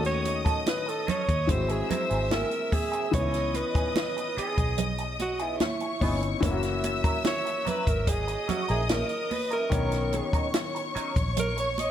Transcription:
Already playing: fingered electric bass D#2, grand piano D#3 A3 C#4 F#4, string section D#5 D#6
0.05 alto saxophone C#5, snare, closed hi-hat
0.25 muted clean electric guitar stroke, closed hi-hat, muted conga
0.45 clean electric guitar F#3 C#4 D#4 A4, kick, closed hi-hat
0.66 alto saxophone B4, muted clean electric guitar stroke, snare, closed hi-hat, high conga
0.86 alto saxophone A4, muted clean electric guitar stroke, closed hi-hat
1.07 clean electric guitar F#3 C#4 D#4 A4, alto saxophone C#5, muted fingered electric bass stroke, closed hi-hat, muted conga, low conga
1.27 fingered electric bass D#2, muted clean electric guitar stroke, kick, closed hi-hat
1.47 fingered electric bass G#1, grand piano E3 G#3 C4, alto saxophone C5, string section E5 E6, muted clean electric guitar stroke, kick, closed hi-hat
1.52 grand piano F#4
1.69 alto saxophone G#4, muted clean electric guitar stroke, closed hi-hat
1.89 clean electric guitar F#3 C4 E4 A#4, alto saxophone C5, muted fingered electric bass stroke, closed hi-hat, muted conga, low conga
2.10 fingered electric bass G#1, clean electric guitar F#3 C4 E4 G#4, closed hi-hat
2.31 clean electric guitar F#3 C4 E4 G#4, alto saxophone A#4, snare, closed hi-hat, high conga
2.51 closed hi-hat
2.71 alto saxophone G#4, muted clean electric guitar stroke, kick, open hi-hat, high conga
2.92 clean electric guitar F#3 C4 E4 G#4, closed hi-hat
3.11 fingered electric bass C#2, grand piano E3 B3 C#4, clean electric guitar E3 B3 D#4 G#4, alto saxophone C#5, string section D#5 D#6, kick, closed hi-hat, muted conga
3.16 grand piano D#4
3.22 grand piano E4
3.34 snare, closed hi-hat
3.54 alto saxophone B4, muted clean electric guitar stroke, closed hi-hat, muted conga
3.75 clean electric guitar E3 B3 D#4 G#4, muted fingered electric bass stroke, kick, closed hi-hat
3.96 muted clean electric guitar stroke, snare, closed hi-hat, high conga
4.17 muted clean electric guitar stroke, closed hi-hat
4.37 clean electric guitar E3 B3 D#4 G#4, alto saxophone G#4, muted fingered electric bass stroke, closed hi-hat
4.58 fingered electric bass B1, muted clean electric guitar stroke, kick, closed hi-hat
4.78 muted clean electric guitar stroke, closed hi-hat, low conga
4.98 muted clean electric guitar stroke, closed hi-hat
5.20 alto saxophone F#4, closed hi-hat, muted conga
5.39 clean electric guitar E3 B3 D#4 G#4, alto saxophone E4, closed hi-hat
5.60 string section C#5 C#6, muted clean electric guitar stroke, snare, closed hi-hat, high conga
5.80 muted clean electric guitar stroke, closed hi-hat
6.00 fingered electric bass G1, clean electric guitar E3 B3 D#4 G#4, grand piano B3 C#4 D#4 E4, kick, open hi-hat, high conga
6.22 muted clean electric guitar stroke, closed hi-hat
6.41 fingered electric bass F#1, grand piano E3 A#3 C#4, clean electric guitar F#3 C#4 E4, string section E5 E6, kick, closed hi-hat, muted conga
6.45 grand piano E4, clean electric guitar A#4
6.51 grand piano F#4
6.63 snare, closed hi-hat
6.84 muted clean electric guitar stroke, closed hi-hat, muted conga
7.04 clean electric guitar F#3 C#4 E4 A#4, kick, closed hi-hat
7.25 alto saxophone C#5, muted clean electric guitar stroke, snare, closed hi-hat, high conga
7.45 muted clean electric guitar stroke, closed hi-hat
7.65 clean electric guitar F#3 C#4 E4 A#4, alto saxophone B4, muted fingered electric bass stroke, closed hi-hat, muted conga, low conga
7.86 fingered electric bass G#1, alto saxophone A#4, muted clean electric guitar stroke, kick, closed hi-hat
8.07 alto saxophone G#4, string section D#5 D#6, muted clean electric guitar stroke, kick, closed hi-hat
8.28 muted clean electric guitar stroke, closed hi-hat
8.48 clean electric guitar F#3 C#4 E4 C#5, alto saxophone F#4, muted fingered electric bass stroke, closed hi-hat, muted conga, low conga
8.68 fingered electric bass A#1, clean electric guitar F#3 C#4 E4 A#4, alto saxophone G#4, closed hi-hat
8.89 clean electric guitar F#3 C#4 E4 A#4, alto saxophone A#4, snare, closed hi-hat, high conga
9.09 closed hi-hat
9.30 alto saxophone B4, muted clean electric guitar stroke, open hi-hat, high conga
9.51 clean electric guitar F#3 C#4 E4 A#4, alto saxophone A#4, closed hi-hat
9.70 fingered electric bass B1, grand piano D#3 B3 C#4, clean electric guitar F#3 C#4 D#4 A#4, string section C#5 C#6, kick, closed hi-hat, muted conga
9.74 grand piano C#5
9.92 snare, closed hi-hat
10.13 muted clean electric guitar stroke, closed hi-hat, muted conga
10.33 clean electric guitar F#3 C#4 D#4 A#4, muted fingered electric bass stroke, kick, closed hi-hat
10.54 muted clean electric guitar stroke, snare, closed hi-hat, high conga
10.75 muted clean electric guitar stroke, closed hi-hat
10.95 clean electric guitar F#3 C#4 D#4 A#4, muted fingered electric bass stroke, closed hi-hat
11.16 fingered electric bass A#1, muted clean electric guitar stroke, kick, closed hi-hat
11.36 alto saxophone A#4, muted clean electric guitar stroke, closed hi-hat, low conga
11.57 alto saxophone C#5, muted clean electric guitar stroke, closed hi-hat
11.78 alto saxophone D#5, closed hi-hat, muted conga

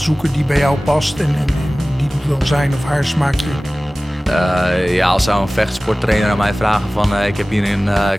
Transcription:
Already playing: picked electric bass G1
0.24 picked electric bass G1, closed hi-hat
0.55 picked electric bass G1, kick, snare, closed hi-hat
0.85 picked electric bass G1, closed hi-hat
1.16 picked electric bass D2, closed hi-hat
1.48 picked electric bass C2, kick, closed hi-hat
1.78 picked electric bass C2, closed hi-hat
2.10 picked electric bass C2, closed hi-hat
2.41 picked electric bass C2, kick, snare, closed hi-hat
2.70 picked electric bass C2, closed hi-hat
3.01 picked electric bass E2, closed hi-hat
3.33 picked electric bass D2, kick, closed hi-hat
3.64 picked electric bass D2, closed hi-hat
3.95 picked electric bass D2, closed hi-hat
4.26 picked electric bass D2, kick, snare, closed hi-hat
4.56 picked electric bass D2, closed hi-hat
4.87 picked electric bass A#1, closed hi-hat
5.19 picked electric bass B1, kick, closed hi-hat
5.49 picked electric bass B1, closed hi-hat
5.80 picked electric bass B1, closed hi-hat
6.11 picked electric bass B1, kick, snare, closed hi-hat
6.42 picked electric bass B1, closed hi-hat
6.73 picked electric bass B1, closed hi-hat
7.04 picked electric bass G1, kick, closed hi-hat
7.34 picked electric bass G1, closed hi-hat
7.66 picked electric bass G1, closed hi-hat
7.96 picked electric bass G1, kick, snare, closed hi-hat

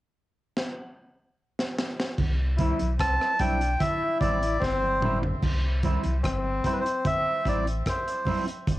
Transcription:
0.57 snare
1.59 snare
1.78 snare
2.00 snare
2.18 sub bass C2, kick, crash, low conga
2.58 clean electric guitar G3 C4 E4, trombone E4, kick, closed hi-hat, low conga
2.79 sub bass B1, closed hi-hat, high conga
2.99 sub bass C2, trombone C4, melodica A5, kick, cross-stick, closed hi-hat, high conga
3.21 cross-stick
3.39 sub bass B1, clean electric guitar G3 C4 E4, trombone D4, melodica G5, kick, closed hi-hat, high conga
3.61 closed hi-hat
3.79 trombone E4, melodica E5, kick, closed hi-hat, low conga
4.03 muted clean electric guitar stroke
4.20 sub bass A1, clean electric guitar G3 C4 E4, melodica D5, kick, closed hi-hat, low conga
4.43 closed hi-hat
4.60 sub bass G1, trombone C4, melodica C5, kick, snare
4.82 high conga
5.00 clean electric guitar G3 C4 E4, mid tom, high conga
5.23 muted clean electric guitar stroke, floor tom
5.42 sub bass C2, kick, crash, low conga
5.83 clean electric guitar G3 C4 E4, trombone E4, kick, closed hi-hat, low conga
6.03 sub bass C2, closed hi-hat, high conga
6.23 sub bass G1, trombone C4, kick, cross-stick, closed hi-hat, high conga
6.64 clean electric guitar G3 C4 E4, melodica C5, kick, closed hi-hat, high conga
6.73 melodica B4
6.81 melodica C5
6.86 closed hi-hat
7.05 melodica E5, kick, closed hi-hat, low conga
7.45 sub bass A1, clean electric guitar G3 C4 E4, melodica D5, kick, closed hi-hat
7.67 closed hi-hat
7.86 melodica C5, kick, cross-stick, closed hi-hat
8.08 closed hi-hat
8.25 clean electric guitar G3 C4 E4, kick, open hi-hat, high conga
8.47 muted clean electric guitar stroke, closed hi-hat
8.67 sub bass G1, kick, closed hi-hat, low conga

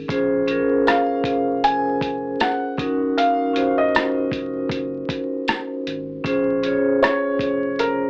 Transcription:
0.08 sub bass A#1, vibraphone C#4 F4 G#4 C5, kick, closed hi-hat
0.47 vibraphone C#4 F4 G#4 A#4, closed hi-hat
0.87 felt piano F5, cross-stick, closed hi-hat, tambourine
1.24 sub bass F1, kick, closed hi-hat
1.64 felt piano G#5, closed hi-hat
2.01 kick, closed hi-hat
2.40 felt piano F#5, cross-stick, closed hi-hat, tambourine
2.78 sub bass D#1, vibraphone C#4 D#4 F#4 A#4, kick, closed hi-hat
3.18 felt piano F5, closed hi-hat
3.53 sub bass D#1, vibraphone C#4 F4 F#4 C5, closed hi-hat
3.78 felt piano D#5
3.95 cross-stick, closed hi-hat, tambourine
4.32 sub bass F1, kick, closed hi-hat
4.69 sub bass F#1, kick, closed hi-hat
5.09 kick, closed hi-hat
5.48 cross-stick, closed hi-hat, tambourine
5.86 sub bass G#1, closed hi-hat
6.24 sub bass A#1, vibraphone C#4 F4 G#4 C5, kick, closed hi-hat
6.63 vibraphone C#4 F4 G#4 C#5, closed hi-hat
7.03 felt piano C#5, cross-stick, closed hi-hat, tambourine
7.39 sub bass F1, kick, closed hi-hat
7.79 felt piano A#4, closed hi-hat

